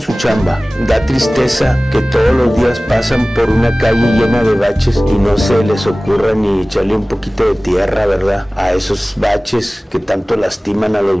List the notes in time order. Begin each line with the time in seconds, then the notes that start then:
0.08 C5, snare
0.29 snare
0.38 G1 D5 E5, open hi-hat
0.61 D5
0.70 C5, closed hi-hat
0.90 A#4, kick, ride
1.01 D2
1.21 A#3 E4 A4 D5
1.32 cross-stick, closed hi-hat
1.52 C5, muted upright bass stroke, open hi-hat
1.63 C2, open hi-hat
1.95 closed hi-hat
2.14 open hi-hat
2.25 D2, open hi-hat
2.46 A#3 E4 A4 D5
2.56 E2 C5, cross-stick, closed hi-hat
2.77 open hi-hat
2.88 A1 E5, open hi-hat
3.11 D5
3.20 closed hi-hat
3.39 G5, open hi-hat
3.50 E1, open hi-hat
3.82 cross-stick, closed hi-hat
4.01 A#1 C#3 F#3 B4 D5, open hi-hat
4.13 A1, open hi-hat
4.44 closed hi-hat
4.64 muted upright bass stroke, open hi-hat
4.76 E1, open hi-hat
4.95 A3 D4 G4 B4
5.07 cross-stick, closed hi-hat
5.17 G1
5.27 F#1, open hi-hat
5.37 G1 G2 G3 D4 A#4 D5, kick, crash
5.59 cymbal swell
5.70 G5
5.77 C6
5.86 E6
5.95 A#6
6.05 D7
6.16 G7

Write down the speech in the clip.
su chamba. Da tristeza que todos los días pasan por una calle llena de baches y no se les ocurra ni echarle un poquito de tierra, ¿verdad? A esos baches que tanto lastiman a los